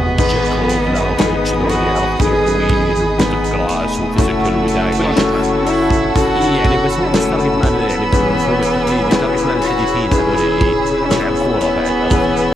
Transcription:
Already playing: sub bass F#1, grand piano C3 C4 F#4 G#4, cello B3, string section F#4 D#5 G#5 D#6
0.18 sub bass G#1, grand piano G#2 B3 D#4 G#4 B4, string section G#4 D#5 B5 D#6, kick, crash, shaker
0.45 shaker
0.69 ride, shaker
0.96 shaker
1.18 sub bass G#1, grand piano B3 D#4 G#4 B4, snare, ride, shaker
1.45 shaker
1.69 cello F#4, ride, shaker
1.96 shaker
2.19 sub bass G#1, grand piano B3 D#4 G#4 A4, cello G#4, kick, ride, shaker
2.28 grand piano B4
2.47 shaker
2.69 kick, ride
2.96 shaker
3.18 grand piano B3 D#4 G#4 B4, cello B3, snare, ride, shaker
3.44 ride, shaker
3.69 sub bass E1, cello A3, ride, shaker
3.95 shaker
4.17 sub bass F#1, grand piano C#4 E4 F#4 A4, string section A4 F#5 C#6 E6, kick, ride, shaker
4.45 shaker
4.68 ride, shaker
4.92 ride, shaker
5.16 sub bass F#1, grand piano C#4 E4 F#4 A4, snare, ride, shaker
5.44 shaker
5.67 cello E4, ride, shaker
5.90 kick, shaker
6.15 sub bass F#1, grand piano C#4 E4 F#4 A4, cello F#4, string section B5, kick, ride, shaker
6.41 shaker
6.65 kick, ride
6.91 shaker
7.13 cello A3, grand piano C#4 E4 F#4 A4, snare, ride, shaker
7.40 shaker
7.63 sub bass D#1, cello B3, kick, ride, shaker
7.90 shaker
8.12 sub bass E1, grand piano E3 C#4 E4 G#4 B4, string section G#4 C#5, kick, ride, shaker
8.39 shaker
8.62 ride, shaker
8.87 ride, shaker
9.11 sub bass E1, grand piano C#4 E4 G#4 B4, snare, ride, shaker
9.37 shaker
9.62 cello F#4, ride, shaker
9.87 shaker
10.10 sub bass E1, grand piano C#4 D#4 G#4 B4, cello G#4, kick, ride, shaker
10.17 grand piano E4
10.37 shaker
10.61 kick, ride
10.86 shaker
11.05 cello C#4
11.09 cello B3, grand piano C#4 E4 G#4 C#5, snare, ride, shaker
11.36 shaker
11.61 sub bass D#1, cello B3, ride, shaker
11.85 shaker
12.10 sub bass E1, grand piano E3 C#4 E4 G#4 B4, kick, ride, shaker
12.37 shaker

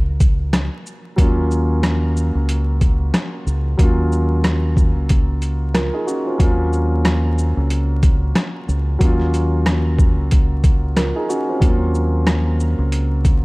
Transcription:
Already playing: fingered electric bass C#2
0.20 kick, closed hi-hat, shaker
0.53 cross-stick, snare, closed hi-hat
0.86 shaker
1.16 fingered electric bass D#2, grand piano F#3 A#3, kick, closed hi-hat
1.20 grand piano C#4 F4
1.51 shaker
1.83 cross-stick, snare, closed hi-hat
2.17 shaker
2.35 fingered electric bass C#2
2.49 closed hi-hat
2.81 kick, closed hi-hat, shaker
3.14 cross-stick, snare, closed hi-hat
3.47 fingered electric bass C#2, shaker
3.77 fingered electric bass D#2, grand piano F#3 A#3, kick, closed hi-hat
3.81 grand piano C#4 F4
4.12 shaker
4.44 cross-stick, snare, closed hi-hat
4.77 kick, shaker
4.96 fingered electric bass C#2
5.09 kick, closed hi-hat
5.42 closed hi-hat, shaker
5.74 grand piano F4 A#4, cross-stick, snare, closed hi-hat
5.94 grand piano D#4 G#4
6.07 grand piano C#4 F#4, shaker
6.27 grand piano C4 F4
6.38 fingered electric bass D#2, grand piano F#3 A#3 C#4, kick, closed hi-hat
6.44 grand piano F4
6.73 shaker
7.05 cross-stick, snare, closed hi-hat
7.38 shaker
7.57 fingered electric bass C#2
7.70 closed hi-hat
8.03 kick, closed hi-hat, shaker
8.35 cross-stick, snare, closed hi-hat
8.68 fingered electric bass C#2, shaker
8.99 fingered electric bass D#2, grand piano F#3 A#3 C#4, kick, closed hi-hat
9.05 grand piano F4
9.20 snare
9.34 closed hi-hat, shaker
9.66 cross-stick, snare, closed hi-hat
9.98 kick, shaker
10.18 fingered electric bass C#2
10.31 kick, closed hi-hat
10.64 kick, closed hi-hat, shaker
10.96 grand piano F4 A#4, cross-stick, snare, closed hi-hat
11.16 grand piano D#4 G#4
11.29 grand piano C#4 F#4, shaker
11.49 grand piano C4 F4
11.59 fingered electric bass D#2, grand piano F#3 A#3, kick, closed hi-hat
11.63 grand piano C#4 F4
11.95 shaker
12.27 cross-stick, snare, closed hi-hat
12.60 shaker
12.79 fingered electric bass C#2
12.92 closed hi-hat
13.25 kick, closed hi-hat, shaker

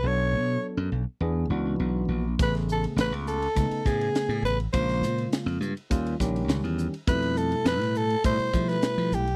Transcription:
0.03 slap bass B1, tine electric piano F#3 B3 D4 A4
0.07 soprano saxophone C#5
0.33 slap bass B2
0.77 slap bass F#2
0.92 slap bass B1
1.21 slap bass E2, tine electric piano E3 B3 D4 G#4
1.50 slap bass C#2, tine electric piano E3 B3 D4 F#4
1.79 slap bass B1
2.08 slap bass A#1
2.39 slap bass A1, tine electric piano C#3 A3 B3 G#4, soprano saxophone B4, kick, hi-hat pedal, ride
2.55 snare, ride
2.69 soprano saxophone A4, hi-hat pedal
2.84 ride
2.96 slap bass A1, soprano saxophone B4, snare, hi-hat pedal, ride
3.12 slap bass C#2, ride
3.27 soprano saxophone A4, hi-hat pedal
3.42 ride
3.55 slap bass C#2, tine electric piano C#3 A3 B3 D#4, kick, hi-hat pedal, ride
3.71 muted slap bass stroke, ride
3.85 slap bass A2, tine electric piano C#3 A3 B3 G#4, soprano saxophone G#4, kick, snare, hi-hat pedal
4.01 ride
4.15 snare, hi-hat pedal, ride
4.29 slap bass A2, ride
4.43 slap bass A1, soprano saxophone B4, snare, hi-hat pedal
4.60 ride
4.73 slap bass A#1, tine electric piano C#3 G#3 A#3 F4, soprano saxophone C5, kick, hi-hat pedal, ride
4.89 snare, ride
5.01 slap bass A#2, snare, hi-hat pedal
5.18 ride
5.32 snare, hi-hat pedal, ride
5.46 slap bass F2, ride
5.61 slap bass G2, hi-hat pedal
5.77 ride
5.90 slap bass D#2, tine electric piano D#3 G3 C#4 F4, kick, hi-hat pedal, ride
6.06 ride
6.20 slap bass A#1, tine electric piano D#3 G3 C#4 G4, kick, snare, hi-hat pedal
6.36 ride
6.48 slap bass C#2, snare, hi-hat pedal, ride
6.64 slap bass E2, ride
6.78 hi-hat pedal
6.94 ride
7.07 slap bass F2, tine electric piano B2 G3 A3 E4, soprano saxophone B4, kick, hi-hat pedal, ride
7.23 ride
7.36 soprano saxophone A4, hi-hat pedal
7.52 ride
7.65 slap bass F2, soprano saxophone B4, snare, hi-hat pedal, ride
7.81 slap bass A2, snare, ride
7.95 soprano saxophone A4, hi-hat pedal
8.10 ride
8.24 slap bass A2, tine electric piano B2 G3 A3 E4, soprano saxophone C5, kick, hi-hat pedal, ride
8.39 muted slap bass stroke, ride
8.53 tine electric piano B2 G3 A3 E4, slap bass F3, kick, hi-hat pedal
8.69 soprano saxophone B4, snare, ride
8.82 snare, hi-hat pedal, ride
8.98 slap bass F3, ride
9.12 slap bass B1, soprano saxophone G4, hi-hat pedal
9.27 ride

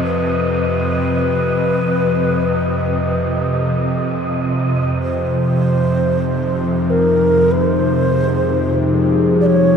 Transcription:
Already playing: synth drone F2 C3, synth texture D#5
0.03 shakuhachi B4
5.02 synth drone F2 C3, ambient pad F3, shakuhachi C5
5.06 synth texture D#4
5.29 ambient pad D#4
5.54 ambient pad G#4
6.90 shakuhachi A#4
7.51 shakuhachi B4
7.62 shakuhachi C5
8.11 ambient pad G4
9.11 ambient pad A#4
9.41 shakuhachi D5
9.46 shakuhachi C#5

